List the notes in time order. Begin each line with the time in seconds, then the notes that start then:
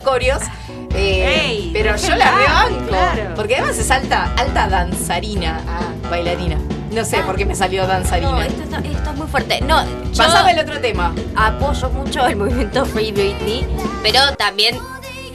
0.00 F#5, closed hi-hat
0.13 A1
0.23 B1 G5, kick, closed hi-hat
0.35 A1, snare
0.46 A5
0.68 B3 D#4 F#4 C#5 B5
0.90 E2 B3 E4 G4 B4 E5 G5 B5, kick, crash
1.13 kick, closed hi-hat
1.26 E2
1.36 E3, snare, closed hi-hat
1.57 B1, closed hi-hat
1.79 C#2 G2 B3 E4 G4 C#5, kick, closed hi-hat
2.01 B1, closed hi-hat
2.14 snare
2.25 A1, snare, closed hi-hat
2.46 B1 B2 B3 D4 F#4 B4 D5 F#5, kick, closed hi-hat
2.69 B2, closed hi-hat
2.91 kick, closed hi-hat
3.03 B1
3.14 B2, snare, closed hi-hat
3.35 F#1, closed hi-hat
3.58 B1 A2 B3 D4 F#4 C#5, closed hi-hat
3.64 D5
3.71 snare
3.80 C#2, kick, closed hi-hat
4.03 B1, snare, closed hi-hat
4.25 D#2 B2, kick, closed hi-hat
4.46 E2 B3 E4 G4 B4 E5 G5, kick, closed hi-hat
4.69 kick, closed hi-hat
4.81 E2
4.91 E3, snare, closed hi-hat
5.13 B1, closed hi-hat
5.36 C#2 G2 B3 E4 G4 A#4, kick, closed hi-hat
5.43 B4
5.48 snare
5.58 B1, closed hi-hat
5.70 snare
5.80 A1 G4 E5, snare, closed hi-hat
6.03 C#2 B2 B4 G5, closed hi-hat
6.25 D2 A3 D4 F#4 A4 D5 F#5 A5, closed hi-hat
6.47 kick, closed hi-hat
6.59 D2
6.70 D3, snare, closed hi-hat
6.91 A1, closed hi-hat
7.14 C#2 E2 A3 D4 F#4 A4, closed hi-hat
7.27 snare
7.37 kick, closed hi-hat
7.48 B1
7.59 A1, snare
7.82 B1 F#2, mid tom
7.93 C#2, floor tom
8.04 E2 B3 E4 G4 B4, kick, crash
8.26 D2, kick, closed hi-hat
8.37 B3 E4 G4 C#5
8.49 snare, closed hi-hat
8.61 muted fingered electric bass stroke
8.70 E2, closed hi-hat
8.93 G2, kick, closed hi-hat
9.05 snare
9.16 D2 B4 G5, closed hi-hat
9.27 C#2, snare
9.38 D5 B5, snare, closed hi-hat
9.61 B1 B2 B3 D4 F#4 B4, kick, open hi-hat
9.83 B2, closed hi-hat
10.05 F#2, kick, closed hi-hat
10.16 B3 D4 F#4 B4
10.28 B2, snare, closed hi-hat
10.49 F#1, closed hi-hat
10.72 A2, closed hi-hat
10.94 F#1 B3 D4 F#4 B4, kick, closed hi-hat
11.06 E1, snare
11.17 E5, snare, closed hi-hat
11.39 D#2 B2 F#4 D5, kick, closed hi-hat
11.60 E2 B3 E4 G4 B4, kick, closed hi-hat
11.83 D2, kick, closed hi-hat
11.94 B3 E4 G4 C#5
12.06 snare, closed hi-hat
12.17 muted fingered electric bass stroke
12.27 E2, closed hi-hat
12.50 G2, kick, closed hi-hat
12.73 D2 B3 E4 G4 A4, closed hi-hat
12.84 C#2
12.95 G4 E5, snare, closed hi-hat
13.17 C#2 B2 B4 G5, open hi-hat
13.39 D2 A3 D4 F#4 A4, closed hi-hat
13.61 C#2, kick, closed hi-hat
13.74 A3 D4 F#4 A4
13.84 snare, closed hi-hat
13.96 muted fingered electric bass stroke
14.06 D2, closed hi-hat
14.29 E2, closed hi-hat